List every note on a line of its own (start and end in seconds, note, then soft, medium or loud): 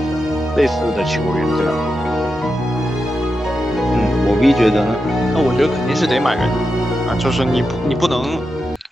0.00 0.18 D#2 medium
0.00 0.93 D#2 medium
0.00 1.16 A#2 soft
0.00 0.60 D#3 soft
0.00 0.21 D#4 soft
0.00 0.60 D#4 soft
0.00 0.11 A#4 soft
0.00 0.60 A#4 soft
0.00 0.60 D#5 medium
0.00 0.58 F#5 medium
0.12 0.39 A#4 soft
0.28 0.89 D#2 medium
0.28 0.57 D#5 soft
0.48 0.74 D#6 soft
0.61 1.30 D#3 soft
0.61 1.30 D#4 soft
0.61 1.30 A#4 soft
0.61 0.96 B4 soft
0.61 0.91 D#5 soft
0.61 0.97 F5 soft
0.61 0.95 G#5 medium
0.81 1.08 A#4 soft
0.96 1.59 D#2 soft
0.96 2.37 F#4 medium
0.96 1.27 D#5 soft
0.96 1.29 F#5 medium
0.96 1.26 A#5 medium
1.01 2.40 D#2 soft
1.16 1.43 A#2 soft
1.28 2.03 D#3 soft
1.28 2.03 D#4 soft
1.28 1.41 G#5 soft
1.28 1.40 B5 soft
1.33 1.61 D#4 soft
1.33 2.04 A#4 soft
1.43 1.51 A#5 soft
1.43 1.51 C#6 soft
1.50 1.79 A#4 soft
1.50 1.59 B5 soft
1.50 1.58 D#6 medium
1.59 1.66 C#6 soft
1.59 1.65 F6 medium
1.66 2.33 D#2 soft
1.66 1.97 D#5 soft
1.66 1.73 B5 soft
1.66 1.71 D#6 soft
1.73 1.80 A#5 soft
1.73 1.79 C#6 medium
1.78 1.86 B5 medium
1.82 1.88 G#5 soft
1.82 2.15 D#6 soft
1.86 1.97 F#5 soft
1.86 1.95 A#5 soft
1.96 2.06 F5 soft
1.96 2.05 G#5 soft
2.05 2.41 D#3 soft
2.05 2.41 D#4 soft
2.05 2.41 A#4 soft
2.05 2.23 A#4 soft
2.05 2.34 D#5 soft
2.05 2.43 D#5 medium
2.05 2.39 F#5 medium
2.25 2.42 A#4 soft
2.42 3.70 B1 medium
2.42 3.02 B1 medium
2.42 2.75 D#4 soft
2.42 3.05 D#5 soft
2.42 3.44 G#5 medium
2.42 3.38 B5 medium
2.59 2.86 B2 soft
2.76 3.41 D#3 soft
2.76 3.41 D#4 soft
2.76 3.03 D#4 soft
2.76 3.09 F4 medium
2.76 3.41 G#4 soft
2.91 3.18 G#4 soft
3.06 3.68 B1 medium
3.06 3.75 F#4 medium
3.06 3.34 D#5 soft
3.22 3.50 D#6 soft
3.39 4.07 D#3 soft
3.39 4.07 D#4 soft
3.39 3.67 D#5 soft
3.44 4.08 G#4 soft
3.44 3.75 C#5 medium
3.44 3.76 F#5 medium
3.44 3.74 A#5 medium
3.56 3.84 G#4 medium
3.71 5.01 B1 soft
3.71 4.41 D#5 medium
3.76 4.34 B1 medium
3.76 5.07 G#4 medium
3.76 4.38 B4 medium
3.76 4.38 G#5 medium
3.91 4.18 B2 soft
4.06 4.73 D#3 soft
4.06 4.33 D#4 medium
4.06 4.72 D#4 soft
4.06 4.73 G#4 soft
4.22 4.50 G#4 medium
4.39 4.99 B1 medium
4.39 4.66 D#5 medium
4.39 4.74 D#5 medium
4.43 4.74 B4 medium
4.43 4.73 F#5 medium
4.57 4.84 D#6 medium
4.72 5.06 D#3 soft
4.72 5.06 D#4 soft
4.72 5.06 G#4 soft
4.72 5.07 C#5 medium
4.72 4.99 D#5 medium
4.72 5.05 F5 medium
4.77 4.86 G#4 soft
4.87 5.05 G#4 soft
5.04 6.34 B1 medium
5.04 5.65 B1 medium
5.04 5.38 F#3 soft
5.04 5.39 D#4 soft
5.04 5.38 A4 medium
5.04 5.39 A4 soft
5.04 6.03 D#5 medium
5.09 5.54 A4 medium
5.09 5.70 F#5 medium
5.20 5.48 F#2 soft
5.36 6.04 F#3 soft
5.36 6.04 D#4 soft
5.36 5.64 F#4 medium
5.36 5.73 F#4 medium
5.36 6.05 A4 soft
5.55 5.82 A4 soft
5.72 6.32 B1 medium
5.72 6.05 A4 medium
5.72 5.98 F#5 soft
5.88 6.15 D#6 medium
6.03 6.38 F#3 soft
6.03 6.38 D#4 soft
6.03 6.39 G#4 medium
6.03 6.39 A4 soft
6.03 6.38 F5 medium
6.03 6.31 F#5 soft
6.07 6.38 B4 soft
6.07 6.38 G#5 medium
6.22 6.39 A4 medium
6.38 7.06 A#1 medium
6.38 7.01 A#1 medium
6.38 7.06 A#2 medium
6.38 6.73 F#3 soft
6.38 6.73 D#4 soft
6.38 7.09 F#4 medium
6.38 6.73 A#4 soft
6.38 7.42 D#5 medium
6.38 7.46 F#5 medium
6.38 7.42 A#5 medium
6.55 6.84 A#2 soft
6.73 7.09 F#3 soft
6.73 7.09 D#4 soft
6.73 7.02 F#4 soft
6.73 7.09 A#4 soft
6.91 7.09 A#4 soft
7.09 7.75 A#1 medium
7.09 7.82 A#1 soft
7.09 7.44 F3 soft
7.09 7.44 D4 soft
7.09 7.83 F4 soft
7.09 7.46 A#4 soft
7.28 7.57 F2 soft
7.45 7.82 F3 soft
7.45 7.82 D4 soft
7.45 7.77 F4 soft
7.45 7.82 G#4 soft
7.45 7.83 A#4 soft
7.45 7.83 D5 soft
7.45 7.81 F5 medium
7.66 7.84 A#4 soft
7.83 8.76 D#2 soft
7.83 8.50 D#2 soft
7.83 8.76 D#3 medium
7.83 8.51 F#4 soft
7.83 8.20 F#4 soft
7.83 8.76 A#4 soft
7.83 8.76 D#5 soft
8.03 8.33 A#2 soft
8.20 8.76 F#3 soft
8.20 8.76 D#4 soft
8.20 8.52 F#4 soft
8.20 8.76 A#4 soft
8.40 8.71 A#4 soft
8.58 8.76 D#2 soft
8.58 8.76 D#4 soft
8.58 8.76 F#5 soft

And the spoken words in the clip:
类似的球员这样。嗯，我 V 觉得呢，那我觉得肯定是得买人的。啊，就是你不，你不能，